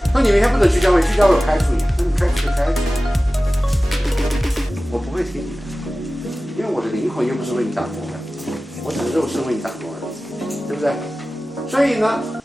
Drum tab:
HH |x-----x-----x-----x-----x-----x-----x-----x-----|x-----x-----x-----x-----x-----x-----x-----x-----|x-----x-----x-----x-----x-----x-----x-----o-----|------------------------------------------------|
CP |------------------------x--------x--------------|------------------------x-----------------------|------------------------x-----------------------|------------------------------------------------|
SD |------------------------------------------------|------------------------------------------------|------------------------o---o---o---o---o---o---|------------------------------------------------|
BD |o-----------------o-----------------------------|o--------o--------o-----------------------------|o-----------------o--------------------o--------|------------------------------------------------|

HH |------------------------------------------------|------------------------------------------------|------------------------------------------------|------------------------------------------------|
CP |------------------------------------------------|------------------------------------------------|------------------------------------------------|------------------------------------------------|
SD |------------------------------------------------|------------------------------------------------|------------------------------------------------|------------------------------------------------|
BD |------------------------------------------------|------------------------------------------------|------------------------------------------------|------------------------------------------------|